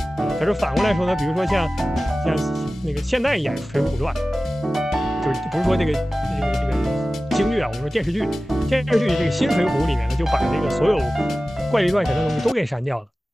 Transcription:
Already playing: grand piano E5 G5
0.00 upright bass D2
0.17 grand piano E3 A3 D4 F#4 D5 F#5, open hi-hat
0.29 upright bass B1, grand piano B4 E5, open hi-hat
0.59 grand piano E5 G5, cross-stick, closed hi-hat
0.77 upright bass G#1, grand piano G5 B5, snare, ride
0.89 upright bass A1
1.07 grand piano F#5 A5
1.17 upright bass A#1, closed hi-hat
1.36 grand piano E5 G5, open hi-hat
1.47 upright bass E1, grand piano G5 B5, open hi-hat
1.78 grand piano C#3 F#3 B3 E4 F#5 A5, cross-stick, closed hi-hat
1.94 upright bass D#2, grand piano E5 G5, snare, open hi-hat
2.06 upright bass D2, grand piano F#5, open hi-hat
2.10 grand piano D5
2.24 grand piano E3 A3 D4 F#4
2.37 closed hi-hat
2.55 open hi-hat
2.65 upright bass B1, open hi-hat
2.97 cross-stick, closed hi-hat
3.14 muted upright bass stroke, open hi-hat
3.25 upright bass A1, open hi-hat
3.44 grand piano C#3 F#3 B3 E4
3.57 closed hi-hat
3.74 grand piano C#3 F#3 B3 C#4, open hi-hat
3.85 upright bass E1, open hi-hat
4.15 grand piano B4 D5, cross-stick, closed hi-hat
4.33 grand piano C5 E5, open hi-hat
4.44 upright bass D2, open hi-hat
4.63 grand piano E3 A3 D4 F#4
4.74 grand piano D5 F#5, closed hi-hat
4.92 grand piano E3 A3 D4 F#4 F#5 A5, muted upright bass stroke, kick, crash
5.03 upright bass A1
5.23 grand piano F#5 A5
5.34 cross-stick, closed hi-hat
5.52 grand piano E5 G5, open hi-hat
5.64 upright bass G1, grand piano F3 A3 B3 E4, open hi-hat
5.94 grand piano B4 E5, closed hi-hat
6.12 grand piano E5 G5, open hi-hat
6.23 upright bass B1, open hi-hat
6.42 grand piano D5 F5
6.54 cross-stick, closed hi-hat
6.71 grand piano E3 A3 D4 A4, kick, open hi-hat
6.82 upright bass D2, grand piano C5 E5, open hi-hat
7.14 closed hi-hat
7.31 grand piano E3 A3 D4 F#4 D5 F#5, snare, ride
7.41 upright bass A1
7.73 cross-stick, closed hi-hat
7.91 open hi-hat
8.01 upright bass A1, open hi-hat
8.20 grand piano E3 A3 D4 G4
8.32 closed hi-hat
8.49 upright bass C2, grand piano E3 A3 D4 F#4, open hi-hat
8.61 upright bass D2, open hi-hat
8.90 grand piano B4 D5, snare
9.08 grand piano B4 E5, kick, crash
9.20 upright bass G1
9.39 grand piano E3 G3 A3 D4
9.49 grand piano D5 F5, closed hi-hat
9.67 grand piano F5 A5, muted upright bass stroke, open hi-hat
9.79 upright bass B1, open hi-hat
10.10 cross-stick, closed hi-hat
10.26 grand piano E5 G5, open hi-hat
10.39 upright bass G1, grand piano G3 B3 C4 F4, open hi-hat
10.66 grand piano B4 E5, closed hi-hat
10.85 grand piano E5 G5
10.97 upright bass D2, grand piano E5 G5, open hi-hat
11.15 grand piano E3 G3 A3 D5 F5
11.19 grand piano D4
11.30 cross-stick, closed hi-hat
11.46 upright bass C2, open hi-hat
11.56 upright bass D2, grand piano C5 E5, open hi-hat
11.88 upright bass A2, closed hi-hat
12.04 grand piano D5 F#5, kick, crash
12.17 upright bass A1
12.28 snare
12.38 snare
12.48 grand piano E3 A3 D4, cross-stick, closed hi-hat

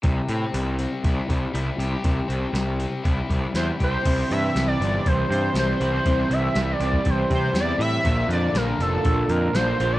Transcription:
0.03 picked electric bass C2, overdriven electric guitar C3, kick, open hi-hat
0.28 picked electric bass A2, overdriven electric guitar C4, open hi-hat
0.54 picked electric bass C2, overdriven electric guitar G3, open hi-hat
0.79 overdriven electric guitar C4, open hi-hat
1.04 picked electric bass C2, overdriven electric guitar E4, kick, open hi-hat
1.29 picked electric bass C2, overdriven electric guitar G3, kick, open hi-hat
1.54 picked electric bass C2, overdriven electric guitar E4, open hi-hat
1.78 picked electric bass C2, overdriven electric guitar G4, open hi-hat
2.04 picked electric bass C2, overdriven electric guitar C3, kick, open hi-hat
2.28 picked electric bass C2, overdriven electric guitar C4, open hi-hat
2.53 picked electric bass C2, overdriven electric guitar G3, snare, open hi-hat
2.79 overdriven electric guitar C4, open hi-hat
3.04 picked electric bass C2, overdriven electric guitar E4, kick, open hi-hat
3.29 picked electric bass C2, overdriven electric guitar G3, kick, open hi-hat
3.54 picked electric bass E2, overdriven electric guitar E4, analog synth lead C5 G6, snare, open hi-hat
3.80 picked electric bass C2, overdriven electric guitar G4, analog synth lead C5 G6, kick, open hi-hat
4.02 picked electric bass C2, overdriven electric guitar C3 G3 C4 E4, kick, open hi-hat, crash
4.30 picked electric bass G2, clean electric guitar E3, analog synth lead E5 B6, open hi-hat
4.55 picked electric bass C2, overdriven electric guitar C3 G3 C4 E4, snare, open hi-hat
4.68 analog synth lead D5 A6
4.79 picked electric bass G1, overdriven electric guitar G3 C4 E4, open hi-hat
5.06 picked electric bass C2, clean electric guitar E3, analog synth lead C5 G6, kick, open hi-hat
5.30 picked electric bass G2, clean electric guitar C4, analog synth lead C5 G6, open hi-hat
5.53 picked electric bass C2, overdriven electric guitar C3 G3 C4 E4, snare, open hi-hat
5.59 analog synth lead C5 G6
5.80 picked electric bass C2, overdriven electric guitar G3 C4 E4, analog synth lead C5 G6, open hi-hat
6.04 picked electric bass C2, overdriven electric guitar C3 G3 C4 E4, kick, open hi-hat
6.30 picked electric bass C2, clean electric guitar E3, analog synth lead E5 B6, open hi-hat
6.55 picked electric bass C2, overdriven electric guitar C3 G3 C4 E4, snare, open hi-hat
6.72 analog synth lead D5 A6
6.79 picked electric bass C2, overdriven electric guitar G3 C4 E4, open hi-hat
6.93 kick
7.05 picked electric bass C2, clean electric guitar E3, kick, open hi-hat
7.10 analog synth lead C5 G6
7.30 picked electric bass C3, clean electric guitar C4, kick, open hi-hat
7.35 analog synth lead C5 G6
7.53 picked electric bass E2, overdriven electric guitar C3 G3 C4 E4, snare, open hi-hat
7.60 analog synth lead D5 A6
7.78 picked electric bass A2, overdriven electric guitar G3 C4 E4, analog synth lead E5 B6, open hi-hat
8.03 picked electric bass A#1, overdriven electric guitar A#2 D3 F3 A#3 F4, kick, open hi-hat
8.07 clean electric guitar A#2
8.28 picked electric bass F2, clean electric guitar D3, analog synth lead D5 A6, open hi-hat
8.53 picked electric bass A#1, overdriven electric guitar A#2 D3 F3 A#3, analog synth lead A#4 F6, snare, open hi-hat
8.58 overdriven electric guitar F4
8.78 picked electric bass F1, overdriven electric guitar F3 A#3 F4, clean electric guitar D4, analog synth lead A4 E6, open hi-hat
9.05 picked electric bass A#1, clean electric guitar D3, kick, open hi-hat
9.29 picked electric bass F2, clean electric guitar D4, analog synth lead A#4 F6, open hi-hat
9.53 picked electric bass A#1, overdriven electric guitar D3 F3 A#3 F4, analog synth lead C5 G6, snare, open hi-hat
9.78 picked electric bass A#1, overdriven electric guitar F3 A#3 F4, analog synth lead C5 G6, open hi-hat
9.93 analog synth lead D5 A6

